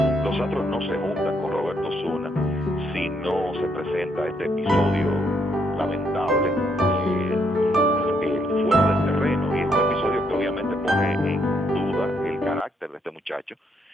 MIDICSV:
0, 0, Header, 1, 2, 480
1, 0, Start_track
1, 0, Key_signature, 1, "major"
1, 0, Tempo, 1178782
1, 7, Time_signature, 4, 2, 24, 8
1, 1927, Tempo, 1075269
1, 2407, Tempo, 1016949
1, 2887, Tempo, 974026
1, 4327, Tempo, 1147228
1, 4807, Tempo, 1034483
1, 5287, Tempo, 961538
1, 5624, End_track
2, 0, Start_track
2, 0, Title_t, "Grand piano"
2, 0, Program_c, 0, 0
2, 0, Control_c, 0, 64, 127
2, 0, Note_on_c, 0, 38, 59
2, 0, Note_on_c, 0, 76, 89
2, 15, Control_c, 0, 64, 0
2, 88, Control_c, 0, 64, 127
2, 124, Note_on_c, 0, 55, 46
2, 242, Note_on_c, 0, 62, 47
2, 321, Note_off_c, 0, 55, 0
2, 361, Note_on_c, 0, 71, 48
2, 439, Note_off_c, 0, 62, 0
2, 473, Note_on_c, 0, 74, 63
2, 481, Note_off_c, 0, 76, 0
2, 484, Note_on_c, 0, 67, 51
2, 557, Note_off_c, 0, 71, 0
2, 602, Note_on_c, 0, 71, 47
2, 677, Note_off_c, 0, 67, 0
2, 719, Note_on_c, 0, 67, 51
2, 796, Note_off_c, 0, 71, 0
2, 845, Note_on_c, 0, 59, 46
2, 914, Note_off_c, 0, 67, 0
2, 936, Note_off_c, 0, 38, 0
2, 960, Note_on_c, 0, 38, 57
2, 966, Note_off_c, 0, 59, 0
2, 974, Control_c, 0, 64, 0
2, 1051, Control_c, 0, 64, 127
2, 1085, Note_on_c, 0, 54, 42
2, 1210, Note_on_c, 0, 62, 45
2, 1282, Note_off_c, 0, 54, 0
2, 1327, Note_on_c, 0, 69, 49
2, 1405, Note_off_c, 0, 62, 0
2, 1445, Note_off_c, 0, 74, 0
2, 1447, Note_on_c, 0, 66, 53
2, 1523, Note_off_c, 0, 69, 0
2, 1572, Note_on_c, 0, 69, 47
2, 1644, Note_off_c, 0, 66, 0
2, 1690, Note_on_c, 0, 66, 47
2, 1765, Note_off_c, 0, 69, 0
2, 1809, Note_on_c, 0, 57, 43
2, 1878, Note_off_c, 0, 66, 0
2, 1896, Note_on_c, 0, 43, 70
2, 1906, Note_off_c, 0, 38, 0
2, 1912, Note_on_c, 0, 83, 96
2, 1915, Note_on_c, 0, 71, 71
2, 1922, Note_on_c, 0, 31, 68
2, 1923, Note_off_c, 0, 57, 0
2, 1933, Control_c, 0, 64, 0
2, 1999, Control_c, 0, 64, 127
2, 2048, Note_on_c, 0, 50, 54
2, 2163, Note_on_c, 0, 59, 57
2, 2240, Note_off_c, 0, 50, 0
2, 2284, Note_on_c, 0, 67, 57
2, 2356, Note_off_c, 0, 59, 0
2, 2404, Note_on_c, 0, 62, 60
2, 2477, Note_off_c, 0, 67, 0
2, 2523, Note_on_c, 0, 67, 57
2, 2600, Note_off_c, 0, 62, 0
2, 2624, Note_off_c, 0, 71, 0
2, 2631, Note_on_c, 0, 84, 89
2, 2636, Note_on_c, 0, 72, 67
2, 2641, Note_off_c, 0, 83, 0
2, 2645, Note_on_c, 0, 62, 61
2, 2718, Note_off_c, 0, 67, 0
2, 2766, Note_on_c, 0, 59, 60
2, 2837, Note_off_c, 0, 62, 0
2, 2849, Note_off_c, 0, 43, 0
2, 2862, Note_off_c, 0, 72, 0
2, 2864, Note_off_c, 0, 31, 0
2, 2869, Note_on_c, 0, 86, 78
2, 2875, Note_on_c, 0, 74, 72
2, 2876, Note_off_c, 0, 84, 0
2, 2882, Note_on_c, 0, 42, 61
2, 2884, Note_off_c, 0, 59, 0
2, 2894, Control_c, 0, 64, 0
2, 2983, Control_c, 0, 64, 127
2, 3001, Note_on_c, 0, 54, 54
2, 3121, Note_on_c, 0, 57, 63
2, 3194, Note_off_c, 0, 54, 0
2, 3245, Note_on_c, 0, 69, 63
2, 3312, Note_off_c, 0, 57, 0
2, 3333, Note_off_c, 0, 86, 0
2, 3336, Note_off_c, 0, 74, 0
2, 3340, Note_on_c, 0, 86, 95
2, 3347, Note_on_c, 0, 74, 66
2, 3357, Note_on_c, 0, 62, 60
2, 3433, Note_off_c, 0, 69, 0
2, 3481, Note_on_c, 0, 69, 49
2, 3548, Note_off_c, 0, 62, 0
2, 3596, Note_on_c, 0, 62, 57
2, 3669, Note_off_c, 0, 69, 0
2, 3710, Note_on_c, 0, 57, 58
2, 3786, Note_off_c, 0, 62, 0
2, 3808, Note_off_c, 0, 74, 0
2, 3813, Note_off_c, 0, 42, 0
2, 3818, Note_on_c, 0, 88, 98
2, 3823, Note_on_c, 0, 76, 75
2, 3824, Note_off_c, 0, 86, 0
2, 3830, Note_on_c, 0, 31, 70
2, 3831, Note_on_c, 0, 43, 70
2, 3832, Note_off_c, 0, 57, 0
2, 3842, Control_c, 0, 64, 0
2, 3923, Control_c, 0, 64, 127
2, 3954, Note_on_c, 0, 50, 53
2, 4078, Note_on_c, 0, 59, 51
2, 4149, Note_off_c, 0, 50, 0
2, 4210, Note_on_c, 0, 67, 57
2, 4276, Note_off_c, 0, 59, 0
2, 4301, Note_off_c, 0, 76, 0
2, 4313, Note_on_c, 0, 86, 101
2, 4318, Note_off_c, 0, 88, 0
2, 4318, Note_on_c, 0, 74, 75
2, 4330, Note_on_c, 0, 71, 70
2, 4398, Note_off_c, 0, 67, 0
2, 4446, Note_on_c, 0, 67, 60
2, 4514, Note_off_c, 0, 71, 0
2, 4573, Note_on_c, 0, 62, 61
2, 4641, Note_off_c, 0, 67, 0
2, 4699, Note_on_c, 0, 59, 54
2, 4764, Note_off_c, 0, 62, 0
2, 4786, Note_off_c, 0, 74, 0
2, 4787, Note_off_c, 0, 31, 0
2, 4788, Note_off_c, 0, 43, 0
2, 4800, Note_off_c, 0, 86, 0
2, 4800, Note_on_c, 0, 91, 94
2, 4806, Note_on_c, 0, 79, 69
2, 4816, Note_on_c, 0, 43, 62
2, 4890, Note_off_c, 0, 59, 0
2, 4943, Note_on_c, 0, 50, 53
2, 5057, Note_on_c, 0, 59, 59
2, 5130, Note_off_c, 0, 50, 0
2, 5176, Note_on_c, 0, 67, 63
2, 5242, Note_off_c, 0, 59, 0
2, 5288, Note_on_c, 0, 71, 62
2, 5362, Note_off_c, 0, 67, 0
2, 5410, Note_on_c, 0, 67, 48
2, 5480, Note_off_c, 0, 71, 0
2, 5531, Note_on_c, 0, 62, 59
2, 5600, Note_off_c, 0, 67, 0
2, 5624, Note_off_c, 0, 43, 0
2, 5624, Note_off_c, 0, 62, 0
2, 5624, Note_off_c, 0, 79, 0
2, 5624, Note_off_c, 0, 91, 0
2, 5624, End_track
0, 0, End_of_file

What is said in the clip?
los Astros no se juntan con Roberto Osuna si no se presenta este episodio lamentable eh, fuera del terreno. Y es un episodio que obviamente pone en duda el carácter de este muchacho